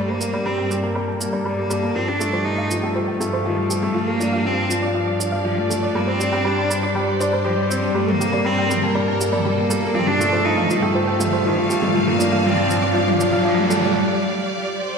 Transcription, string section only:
0.00 7.94 G3 medium
0.00 11.96 G4 medium
0.00 0.76 C5 medium
0.00 0.76 D5 medium
0.41 4.76 A4 medium
0.88 1.97 A#4 medium
2.87 6.76 F5 medium
4.36 8.76 D5 medium
6.42 8.75 C5 medium
7.95 14.98 G3 medium
8.24 12.75 A4 medium
8.24 9.95 A#4 medium
10.40 14.75 F5 medium
12.15 14.98 G4 medium
12.20 14.98 D5 medium
14.82 14.98 C5 medium

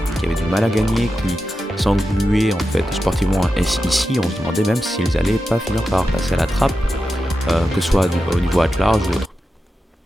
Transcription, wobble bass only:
0.16 0.35 G1 medium
0.36 0.76 G2 loud
0.77 1.16 G1 loud
1.70 1.98 G2 loud
2.81 3.23 G1 medium
3.23 3.41 F#1 medium
3.42 3.61 A#1 loud
3.63 4.02 A#1 medium
5.67 6.06 A#1 loud
6.69 6.88 C2 loud
6.90 7.29 C2 loud
7.71 8.31 E2 loud
8.43 9.03 C2 loud
9.04 9.23 C2 loud

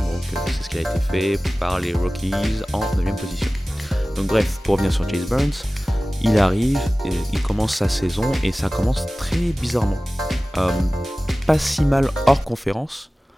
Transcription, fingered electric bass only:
0.11 0.42 F1 medium
0.47 0.56 D2 loud
0.72 0.81 D2 medium
0.85 0.93 A1 medium
1.09 1.17 F2 medium
1.34 1.71 F1 medium
1.70 1.88 D2 medium
1.95 2.04 F1 medium
2.08 2.38 F1 medium
2.44 2.53 D2 loud
2.68 2.77 D2 medium
2.81 2.89 A1 medium
3.06 3.14 F2 medium
3.31 3.68 F1 medium
3.67 3.84 D2 medium
3.91 4.00 G1 loud
4.04 4.35 G1 medium
4.40 4.50 F2 loud
4.65 4.74 F1 medium
4.78 4.86 A#1 medium
5.03 5.11 G2 medium
5.27 5.35 G1 medium
5.64 5.81 G1 medium
5.88 5.97 G1 loud
6.01 6.32 G1 medium
6.37 6.46 F2 loud
6.62 6.71 F1 medium
6.75 6.83 A#1 medium
7.11 7.62 G1 medium
7.60 7.69 D2 medium
7.85 7.94 F1 medium
7.98 8.28 F1 medium
8.34 8.43 D2 loud
8.59 8.68 D2 medium
8.72 8.80 A1 medium
8.96 9.04 F2 medium
9.21 9.58 F1 medium
9.57 9.75 D2 medium
9.82 9.91 F1 medium
9.95 10.25 F1 medium
10.31 10.40 D2 loud
10.55 10.64 D2 medium
10.68 10.76 A1 medium
10.93 11.01 F2 medium
11.18 11.55 F1 medium
11.54 11.71 D2 medium
11.78 11.87 G1 loud
11.91 12.22 G1 medium
12.28 12.37 F2 loud

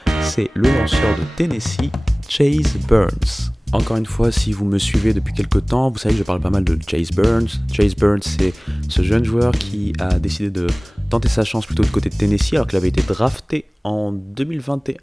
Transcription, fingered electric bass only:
0.07 0.27 D#2 loud
0.65 0.84 D#2 loud
0.94 1.13 D#2 loud
2.08 2.19 G#1 medium
2.52 2.62 D#2 medium
2.65 2.86 C2 medium
2.95 3.15 G#1 medium
3.39 3.48 A#1 medium
3.67 3.77 C2 medium
4.09 4.30 G1 medium
4.38 4.48 G#1 medium
4.82 4.91 A#1 medium
4.95 5.25 C2 medium
5.24 5.44 G#1 medium
5.52 5.73 G#1 medium
6.39 6.59 D2 medium
6.67 6.78 D#2 medium
7.11 7.20 F2 medium
7.24 7.45 D#2 medium
7.53 7.74 C2 medium
7.97 8.07 C#2 medium
8.26 8.35 D#2 medium
8.67 8.88 D2 medium
8.97 9.28 D#2 medium
9.40 9.50 F2 medium
9.54 9.74 G2 medium
9.83 10.03 D#2 medium
10.12 10.32 D#2 medium
10.98 11.27 G1 medium
11.27 11.37 G#1 medium
11.70 11.80 D#2 medium
11.83 12.04 C2 medium
12.13 12.33 G#1 medium
12.56 12.66 A#1 medium
12.85 12.94 C2 medium
13.27 13.34 G1 medium

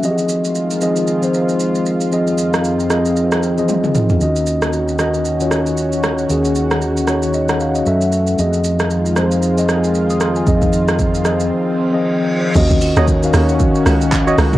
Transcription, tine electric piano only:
0.03 0.68 F3 medium
0.03 0.68 C4 medium
0.03 0.11 G4 medium
0.03 0.68 D#5 loud
0.11 0.71 G#4 medium
0.81 1.14 F3 medium
0.81 1.14 C4 medium
0.81 1.14 G#4 medium
0.81 1.15 D#5 medium
1.22 1.95 F3 medium
1.22 1.95 C4 medium
1.22 1.96 G#4 medium
1.22 1.96 C5 medium
2.12 2.76 F3 medium
2.12 2.77 C4 medium
2.12 2.77 G#4 medium
2.12 2.77 D#5 medium
2.90 3.42 F3 medium
2.90 3.43 C4 medium
2.90 3.43 G#4 medium
2.90 3.43 D#5 medium
3.58 3.63 E3 medium
3.58 4.10 C4 medium
3.58 4.10 G#4 medium
3.58 4.11 D#5 medium
3.64 4.13 F3 medium
4.21 4.85 D#3 medium
4.21 4.85 C#4 medium
4.21 4.86 F#4 medium
4.21 4.86 D#5 medium
4.99 5.31 D#3 medium
4.99 5.31 C#4 medium
4.99 5.32 F#4 medium
4.99 5.32 D#5 medium
5.40 6.13 D#3 medium
5.40 6.13 C#4 medium
5.40 5.46 F4 medium
5.40 6.13 C#5 medium
5.48 6.16 F#4 medium
6.29 6.94 D#3 medium
6.29 6.94 C#4 medium
6.29 6.94 F#4 medium
6.29 6.95 G#4 loud
7.08 7.60 D#3 medium
7.08 7.60 C#4 medium
7.08 7.60 F#4 medium
7.08 7.61 C#5 medium
7.34 7.48 D#5 medium
7.50 7.60 F#5 medium
7.61 7.75 F5 medium
7.76 8.00 D#5 medium
7.86 8.29 F#3 medium
7.86 8.30 C#4 medium
7.86 8.30 A4 medium
7.86 8.30 E5 loud
8.38 9.02 F3 medium
8.38 9.03 C4 medium
8.38 9.03 G#4 medium
8.38 9.03 D#5 medium
9.16 9.48 F3 medium
9.16 9.49 C4 medium
9.16 9.49 G#4 medium
9.16 9.49 C5 medium
9.57 10.30 F3 medium
9.57 10.30 C4 medium
9.57 10.30 G#4 medium
9.57 10.31 D#5 medium
10.10 10.21 D#6 medium
10.21 10.36 C6 medium
10.37 10.61 G#5 medium
10.47 10.54 D#3 medium
10.47 11.11 C4 medium
10.47 11.12 G#4 medium
10.47 11.12 D#5 medium
10.53 11.14 F3 medium
11.25 11.77 F3 medium
11.25 11.78 C4 medium
11.25 11.78 G#4 medium
11.25 11.78 D#5 medium
11.92 12.45 F3 medium
11.92 12.45 C4 medium
11.92 12.45 G#4 medium
11.92 12.45 D#5 loud
12.55 12.88 D#3 loud
12.55 12.88 C#4 medium
12.55 12.88 F#4 medium
12.55 12.88 D#5 loud
12.97 13.17 D#3 medium
12.97 13.17 C#4 medium
12.97 13.17 F#4 medium
12.97 13.18 C#5 loud
13.23 14.06 D#3 medium
13.23 14.06 C#4 medium
13.23 14.06 F#4 medium
13.23 14.06 F5 loud

